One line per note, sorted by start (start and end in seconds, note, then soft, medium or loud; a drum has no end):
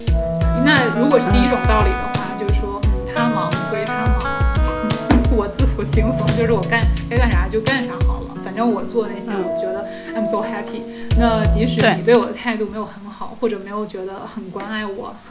0.00 0.13 F#3 medium
0.00 0.13 G#3 medium
0.00 2.61 A#3 loud
0.00 1.65 E4 medium
0.07 2.54 E3 medium
0.07 kick loud
0.07 closed hi-hat loud
0.41 2.54 F#3 medium
0.41 0.74 E4 medium
0.41 kick medium
0.41 closed hi-hat medium
0.76 2.14 G#3 medium
0.76 0.94 C#4 medium
0.76 snare loud
0.76 closed hi-hat loud
0.95 1.09 G#3 medium
1.10 2.79 B3 medium
1.10 1.79 C#4 medium
1.10 closed hi-hat medium
1.30 kick loud
1.45 closed hi-hat medium
1.64 kick medium
1.79 4.70 C#4 medium
1.79 kick medium
1.79 closed hi-hat medium
2.14 2.54 G#3 medium
2.14 snare loud
2.14 snare medium
2.14 closed hi-hat loud
2.49 kick loud
2.49 closed hi-hat medium
2.83 3.23 B2 medium
2.83 kick loud
2.83 closed hi-hat loud
3.16 5.64 D#3 medium
3.16 3.48 D#4 medium
3.16 closed hi-hat medium
3.51 4.91 A3 medium
3.51 3.70 C#4 medium
3.51 snare loud
3.51 snare medium
3.51 closed hi-hat loud
3.73 3.86 A3 medium
3.86 4.57 B3 medium
3.86 4.19 B3 medium
3.86 closed hi-hat medium
4.06 kick loud
4.21 4.54 C#4 medium
4.21 closed hi-hat medium
4.40 kick medium
4.55 6.28 B3 medium
4.55 5.08 D#4 medium
4.55 kick medium
4.55 closed hi-hat medium
4.90 8.24 A3 loud
4.90 snare loud
4.90 snare medium
4.90 closed hi-hat loud
5.11 kick medium
5.24 kick loud
5.24 closed hi-hat medium
5.59 8.40 C#3 medium
5.59 kick loud
5.59 closed hi-hat loud
5.93 8.40 E3 medium
5.93 kick medium
5.93 closed hi-hat medium
6.28 7.67 B3 medium
6.28 snare loud
6.28 snare medium
6.28 closed hi-hat loud
6.63 7.30 C#4 medium
6.63 closed hi-hat medium
6.82 kick loud
6.97 closed hi-hat medium
7.17 kick medium
7.31 10.20 C#4 medium
7.31 kick medium
7.31 closed hi-hat medium
7.66 9.10 B3 medium
7.66 snare loud
7.66 closed hi-hat loud
8.01 kick loud
8.01 closed hi-hat medium
8.35 11.16 F#3 medium
8.70 11.16 G#3 medium
9.04 10.43 A#3 medium
9.39 10.08 E4 medium
10.08 12.16 E4 medium
10.43 12.16 A#3 loud
11.11 12.16 E3 medium
11.11 kick loud
11.11 closed hi-hat loud
11.45 12.16 F#3 medium
11.45 kick medium
11.45 closed hi-hat medium
11.79 12.16 G#3 medium
11.79 finger snap medium
11.79 snare loud
11.79 snare medium
11.79 closed hi-hat loud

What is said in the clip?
那如果是第一种道理的话，就是说，嗯，他忙归他忙，我自负清风，就是我干该干啥就干啥好了，反正我做那些，嗯我觉得 I'm so happy。那即使你对我的态度没有很好，或者没有觉得很关爱我，